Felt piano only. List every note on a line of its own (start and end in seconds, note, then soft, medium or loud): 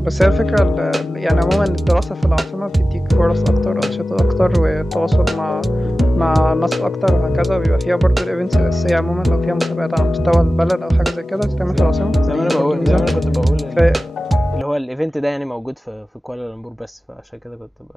0.00 0.23 E3 medium
0.00 0.23 B3 medium
0.00 0.23 F#4 medium
0.00 0.23 G4 medium
0.00 0.22 G#4 medium
0.00 0.22 D#5 medium
0.21 0.55 D#3 medium
0.21 0.55 C#4 medium
0.21 0.55 G#4 medium
0.21 0.55 A#4 medium
0.21 0.56 D#5 loud
0.57 1.25 D#3 medium
0.57 1.25 C#4 medium
0.57 1.25 G#4 medium
0.57 1.25 A#4 medium
0.57 1.25 D#5 medium
1.29 2.64 D#3 medium
1.29 2.64 C#4 medium
1.29 1.37 G4 medium
1.29 2.65 A#4 medium
1.29 2.65 D#5 medium
1.37 2.68 G#4 medium
3.10 3.44 G#2 medium
3.10 3.44 G#3 medium
3.10 3.44 F#4 medium
3.10 3.44 A#4 medium
3.10 3.45 B4 medium
3.46 4.14 G#2 medium
3.46 4.14 G#3 medium
3.46 4.14 F#4 medium
3.46 4.14 A#4 medium
3.46 4.15 B4 loud
4.18 5.53 G#2 medium
4.18 5.54 G#3 medium
4.18 4.91 F#4 medium
4.18 4.92 A#4 medium
4.18 4.92 B4 medium
4.91 5.12 C#5 medium
4.91 5.11 F#5 medium
5.12 5.47 A#4 medium
5.12 5.47 D#5 medium
5.49 5.63 G#4 medium
5.49 5.63 C#5 medium
5.64 5.84 F#4 medium
5.64 5.83 B4 medium
5.84 5.98 D#4 medium
5.84 6.19 G#4 medium
5.99 6.33 B2 medium
5.99 6.33 B3 medium
5.99 6.33 D#4 medium
5.99 6.34 A4 medium
5.99 6.34 C#5 medium
6.35 7.03 B2 medium
6.35 7.03 B3 medium
6.35 7.03 D#4 medium
6.35 7.03 A4 medium
6.35 7.04 B4 medium
7.07 8.42 B2 medium
7.07 8.43 B3 medium
7.07 8.43 D#4 medium
7.07 8.43 A4 medium
7.07 8.43 D#5 loud
8.52 9.20 E3 medium
8.52 9.20 B3 medium
8.52 9.20 F#4 medium
8.52 9.20 G#4 medium
8.52 9.21 D#5 loud
9.25 9.92 E3 medium
9.25 9.92 B3 medium
9.25 9.93 F#4 medium
9.25 9.93 G#4 medium
9.25 9.93 B4 medium
9.96 11.32 E3 medium
9.96 11.32 B3 medium
9.96 11.32 F#4 medium
9.96 11.32 G#4 medium
9.96 11.32 D#5 medium
11.77 12.11 D#3 medium
11.77 12.12 A#3 medium
11.77 12.12 C#4 medium
11.77 12.12 G#4 medium
11.77 12.12 D#5 loud
12.13 12.81 D#3 medium
12.13 12.81 A#3 medium
12.13 12.81 C#4 medium
12.13 12.82 G#4 medium
12.13 12.82 D#5 medium
12.86 14.21 D#3 medium
12.86 14.21 A#3 medium
12.86 14.21 C#4 medium
12.86 14.21 G#4 medium
12.86 12.94 D5 medium
12.94 13.62 D#5 medium
14.16 14.31 C#5 medium
14.16 14.30 F#5 medium
14.31 14.51 D#5 medium
14.31 14.51 G#5 medium
14.52 14.61 A#4 medium
14.52 14.61 D#5 medium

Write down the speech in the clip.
بس هي الفكرة ال- يعني عموما الدراسة في العاصمة بتديك فرص أكتر أنشطة أكتر والتواصل مع مع ناس أكتر وهكذا. بيبقى فيها برضو ال events الأساسية عموما لو فيها مسابقات على مستوى البلد أو حاجة زي كده بتتعمل في العاصمة. زي ما أنا بقول زي ما أنا كنت بقول ف ال- اللي هو ال event ده يعني موجود في في كوالالمبور بس فعشان كده كنت